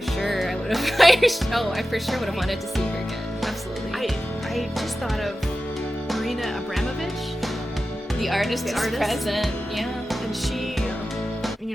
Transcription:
0.07 fretless electric bass A1, steel-string acoustic guitar A2 E3 A3 C#4 E4, tonewheel organ A4 C#5 E5, kick, ride
0.41 steel-string acoustic guitar A3 C#4 E4, ride
0.74 steel-string acoustic guitar E3 A3 C#4 E4, snare, ride
1.08 steel-string acoustic guitar A3 C#4 E4, ride
1.41 fretless electric bass E1, steel-string acoustic guitar A2 E3 A3 C#4 E4, kick, ride
1.75 steel-string acoustic guitar A3 C#4 E4, ride
2.08 steel-string acoustic guitar E3 A3 C#4 E4, snare, ride
2.42 steel-string acoustic guitar A3 C#4 E4, kick, ride
2.75 fretless electric bass A1, steel-string acoustic guitar A2 E3 A3 C#4 E4, kick, ride
3.09 steel-string acoustic guitar A3 C#4 E4, ride
3.41 steel-string acoustic guitar E3 A3 C#4 E4, snare, ride
3.75 steel-string acoustic guitar A3 C#4 E4, ride
4.09 fretless electric bass E1, steel-string acoustic guitar A2 E3 A3 C#4 E4, kick, ride
4.42 steel-string acoustic guitar A3 C#4 E4, ride
4.75 steel-string acoustic guitar E3 A3 C#4 E4, snare, ride
5.09 steel-string acoustic guitar A3 C#4 E4, kick, ride
5.42 fretless electric bass D2, steel-string acoustic guitar D3 A3 D4 F#4, tonewheel organ A4 D5 F#5, kick, ride
5.76 steel-string acoustic guitar A3 D4 F#4, ride
6.09 steel-string acoustic guitar D3 A3 D4 F#4, snare, ride
6.43 steel-string acoustic guitar A3 D4 F#4, ride
6.76 fretless electric bass A1, steel-string acoustic guitar D3 A3 D4 F#4, kick, ride
7.10 steel-string acoustic guitar A3 D4 F#4, ride
7.43 steel-string acoustic guitar D3 A3 D4 F#4, snare, ride
7.76 steel-string acoustic guitar A3 D4 F#4, kick, ride
8.09 steel-string acoustic guitar E2 B2 E3 G#3 B3 E4, fretless electric bass E2, tonewheel organ G#4 B4 E5, kick, ride
8.43 steel-string acoustic guitar E3 G#3 B3 E4, ride
8.77 fretless electric bass D2, steel-string acoustic guitar E3 G#3 B3 E4, snare, ride
9.10 steel-string acoustic guitar E3 G#3 B3 E4, ride
9.43 fretless electric bass C#2, steel-string acoustic guitar E2 B2 E3 G#3 B3 E4, kick, ride
9.77 steel-string acoustic guitar E3 G#3 B3 E4, ride
10.10 fretless electric bass B1, steel-string acoustic guitar E3 G#3 B3 E4, snare, ride
10.44 steel-string acoustic guitar E3 G#3 B3 E4, kick, ride
10.77 fretless electric bass A1, steel-string acoustic guitar A2 E3 A3 C#4 E4, tonewheel organ A4 C#5 E5, kick, ride
11.10 steel-string acoustic guitar A3 C#4 E4, ride
11.43 steel-string acoustic guitar E3 A3 C#4 E4, snare, ride

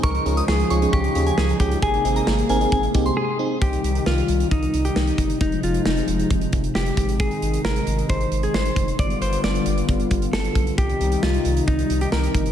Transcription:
Already playing: analog synth pad G#3 D#4
0.03 analog synth bass C#2, analog synth pad C#3 F3, clean electric guitar A#4, synth bell C#6, kick, closed hi-hat
0.15 closed hi-hat
0.26 analog synth bass C#2, fm electric piano C#4 F4 G#4, closed hi-hat
0.37 synth bell D#6, closed hi-hat
0.48 analog synth bass C#2, clean electric guitar G#4, snare
0.60 closed hi-hat
0.70 analog synth bass C#2, fm electric piano C#4 F4 G#4, synth bell C#6, closed hi-hat
0.82 fm electric piano C#4 F4 G#4, closed hi-hat
0.93 analog synth bass C#2, clean electric guitar G4, synth bell C#6, kick, closed hi-hat
1.04 closed hi-hat
1.15 analog synth bass D#2, fm electric piano C#4 F4 G#4, closed hi-hat
1.26 synth bell G#5, closed hi-hat
1.38 analog synth bass C#2, clean electric guitar G#4, snare
1.49 closed hi-hat
1.60 analog synth bass C#2, fm electric piano C#4 F4 G#4, clean electric guitar G4, kick, closed hi-hat
1.71 closed hi-hat
1.82 analog synth bass G#1, analog synth pad C3 A#3, clean electric guitar G#4, synth bell G#5, kick, closed hi-hat
1.94 closed hi-hat
2.05 analog synth bass G#1, fm electric piano C4 D#4 G#4, closed hi-hat
2.16 synth bell A#5, closed hi-hat
2.27 analog synth bass G#1, snare
2.38 closed hi-hat
2.49 analog synth bass G#1, fm electric piano C4 D#4 A#4, synth bell G#5, closed hi-hat
2.61 fm electric piano C4 D#4 G#4, closed hi-hat
2.72 analog synth bass G#1, synth bell G#5, kick, closed hi-hat
2.83 closed hi-hat
2.94 analog synth bass C2, fm electric piano C4 D#4 G4, kick, closed hi-hat
3.06 synth bell C6, closed hi-hat
3.17 clean electric guitar G#4
3.39 fm electric piano C4 D#4 G#4
3.62 analog synth bass C2, analog synth pad C3 D#3 G3 D#4, clean electric guitar G4, kick, closed hi-hat
3.73 closed hi-hat
3.84 analog synth bass C2, closed hi-hat
3.95 closed hi-hat
4.06 analog synth bass C2, clean electric guitar F4, snare
4.18 closed hi-hat
4.28 analog synth bass C2, closed hi-hat
4.40 closed hi-hat
4.51 analog synth bass C2, clean electric guitar D#4, kick, closed hi-hat
4.62 closed hi-hat
4.74 analog synth bass C2, closed hi-hat
4.85 clean electric guitar G4, closed hi-hat
4.96 analog synth bass C2, clean electric guitar D#4, snare
5.07 closed hi-hat
5.18 analog synth bass G1, kick, closed hi-hat
5.30 closed hi-hat
5.41 analog synth bass F1, analog synth pad F3 G#3, clean electric guitar D#4, kick, closed hi-hat
5.52 closed hi-hat
5.63 analog synth bass F1, clean electric guitar F4, closed hi-hat
5.74 closed hi-hat
5.85 analog synth bass F1, clean electric guitar D#4, snare
5.97 closed hi-hat
6.08 analog synth bass F1, closed hi-hat
6.19 closed hi-hat
6.30 analog synth bass F1, kick, closed hi-hat
6.41 closed hi-hat
6.53 analog synth bass F1, kick, closed hi-hat
6.64 closed hi-hat
6.75 analog synth bass F1, clean electric guitar G4, snare
6.86 closed hi-hat
6.97 analog synth bass G#1, analog synth pad D#3 G#3 D#4, kick, closed hi-hat
7.09 closed hi-hat
7.20 clean electric guitar G#4, kick, closed hi-hat
7.31 closed hi-hat
7.42 analog synth bass G#1, closed hi-hat
7.54 closed hi-hat
7.64 analog synth bass G#1, clean electric guitar A#4, snare
7.76 closed hi-hat
7.87 analog synth bass G#1, closed hi-hat
7.99 closed hi-hat
8.09 analog synth bass G#1, clean electric guitar C5, kick, closed hi-hat
8.21 closed hi-hat
8.32 analog synth bass G#1, closed hi-hat
8.43 clean electric guitar G#4, closed hi-hat
8.54 analog synth bass G#1, clean electric guitar C5, snare
8.65 closed hi-hat
8.76 analog synth bass F1, kick, closed hi-hat
8.88 closed hi-hat
8.99 analog synth bass G1, analog synth pad D3 G3 B3 F4, clean electric guitar D5, kick, closed hi-hat
9.10 closed hi-hat
9.21 analog synth bass G1, clean electric guitar C5, closed hi-hat
9.33 closed hi-hat
9.44 analog synth bass G1, clean electric guitar D5, snare
9.55 closed hi-hat
9.66 analog synth bass G1, closed hi-hat
9.78 closed hi-hat
9.88 analog synth bass G1, kick, closed hi-hat
10.00 closed hi-hat
10.11 analog synth bass G1, kick, closed hi-hat
10.22 closed hi-hat
10.33 analog synth bass G1, clean electric guitar A4, snare
10.44 closed hi-hat
10.55 analog synth bass B1, kick, closed hi-hat
10.67 closed hi-hat
10.78 analog synth bass C2, analog synth pad C3 D#3 G3 D#4, clean electric guitar G4, kick, closed hi-hat
10.89 closed hi-hat
11.01 analog synth bass C2, closed hi-hat
11.12 closed hi-hat
11.23 analog synth bass C2, clean electric guitar F4, snare
11.34 closed hi-hat
11.45 analog synth bass C2, closed hi-hat
11.57 closed hi-hat
11.67 analog synth bass C2, clean electric guitar D#4, kick, closed hi-hat
11.79 closed hi-hat
11.90 analog synth bass C2, closed hi-hat
12.01 clean electric guitar G4, closed hi-hat
12.12 analog synth bass C2, clean electric guitar A#4, snare
12.23 closed hi-hat
12.35 analog synth bass G1, kick, closed hi-hat
12.46 closed hi-hat

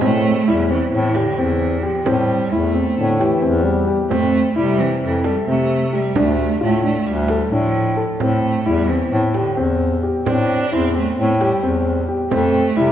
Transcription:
0.01 bass clarinet A2, cello A3, grand piano C4, frame drum
0.47 bass clarinet E2, cello G3, grand piano E4
0.70 cello E3, grand piano C4
0.92 bass clarinet A2, cello E3, frame drum
1.15 cello D3, grand piano G4, frame drum
1.38 bass clarinet E2, cello E3, grand piano C4
1.83 cello F3, grand piano G4
2.06 bass clarinet A2, cello G3, grand piano C4, frame drum
2.51 bass clarinet E2, cello A3, grand piano E4
2.74 grand piano C4
2.97 bass clarinet A2, french horn D3, frame drum
3.20 french horn E3, grand piano G4, frame drum
3.42 bass clarinet E2, grand piano C4
3.65 french horn G3
3.87 grand piano G4
4.10 bass clarinet F2, cello A3, grand piano C4, frame drum
4.56 bass clarinet C3, cello G3, grand piano E4
4.79 cello E3, grand piano C4
5.02 bass clarinet F2, cello E3, frame drum
5.24 cello G3, grand piano A4, frame drum
5.47 bass clarinet C3, cello A3, grand piano C4
5.93 cello G3, grand piano G4
6.16 bass clarinet D2, cello A3, grand piano D4, frame drum
6.60 bass clarinet A2, cello A3, grand piano F4
6.83 cello A3, grand piano D4, frame drum
7.05 bass clarinet D2, cello G3
7.28 grand piano A4, frame drum
7.52 bass clarinet A2, cello F3, grand piano D4, frame drum
7.97 grand piano A4
8.20 bass clarinet A2, cello A3, grand piano C4, frame drum
8.65 bass clarinet E2, cello G3, grand piano E4
8.89 cello E3, grand piano C4
9.11 bass clarinet A2, cello E3, frame drum
9.34 cello D3, grand piano G4, frame drum
9.57 bass clarinet E2, grand piano C4
10.03 grand piano G4
10.26 bass clarinet A2, grand piano C4, cello D4, frame drum
10.72 bass clarinet E2, cello C4, grand piano E4
10.95 cello A3, grand piano C4
11.17 bass clarinet A2, cello A3, frame drum
11.40 cello G3, grand piano G4, frame drum
11.63 bass clarinet E2, grand piano C4
12.08 grand piano G4
12.31 bass clarinet F2, cello A3, grand piano C4, frame drum
12.76 bass clarinet C3, cello G3, grand piano E4

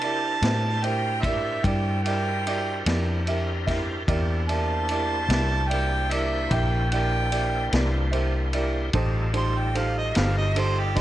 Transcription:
Already playing: fingered electric bass C3, tonewheel organ D4 E4 A#4 C5, harmonica A5
0.01 upright piano E4 G4 A#4 D5, ride
0.42 fingered electric bass A2, upright piano E4 G4 A#4 C5, snare, ride
0.84 upright piano E4 G4 A#4 C5, harmonica G5, ride
1.22 upright piano E4 G4 A#4 D5, harmonica E5, kick, ride
1.64 fingered electric bass G2, upright piano E4 G4 A#4 D5, harmonica G5, kick, ride
2.03 upright piano E4 G4 A#4 D5, harmonica G5, ride
2.47 upright piano E4 G4 A#4 D5, ride
2.86 fingered electric bass F2, upright piano E4 G4 A#4 D5, snare, ride
3.27 upright piano E4 G4 A#4 E5, ride
3.67 upright piano E4 G4 A#4 E5, kick, snare, ride
4.07 fingered electric bass E2, tonewheel organ A#3 D4 E4 C5, upright piano E4 G4 A#4 D5, kick, ride
4.48 upright piano E4 G4 A#4 D5, harmonica A5, ride
4.89 upright piano E4 G4 A#4 D5, ride
5.29 fingered electric bass C2, upright piano E4 G4 A#4 D5, snare, ride
5.68 upright piano E4 G4 A#4 D5, harmonica G5, ride
6.11 upright piano E4 G4 A#4 D5, harmonica E5, ride
6.51 fingered electric bass A#1, upright piano E4 G4 A#4 E5, harmonica G5, kick, ride
6.92 upright piano E4 G4 A#4 D5, harmonica G5, ride
7.31 upright piano E4 G4 A#4 D5, ride
7.72 fingered electric bass C2, upright piano E4 G4 A#4 D5, snare, ride
8.11 upright piano E4 G4 A#4 C5, ride
8.53 upright piano E4 G4 A#4 D5, ride
8.93 fingered electric bass A1, tonewheel organ G3 D#4 F4 A4, upright piano D#4 G4 A4 C5, kick, ride
9.34 upright piano D#4 G4 A4 C5, harmonica C6, ride
9.58 harmonica G5
9.75 upright piano D#4 G4 A4 C5, harmonica F5, ride
9.98 harmonica D#5
10.15 fingered electric bass G1, upright piano D#4 G4 A4 C5, harmonica F5, snare, ride
10.38 harmonica D#5
10.56 upright piano D#4 G4 A4 C5, ride
10.60 harmonica C5
10.79 harmonica G4
10.94 upright piano D#4 G4 A4 D#5, harmonica C5, kick, snare, ride

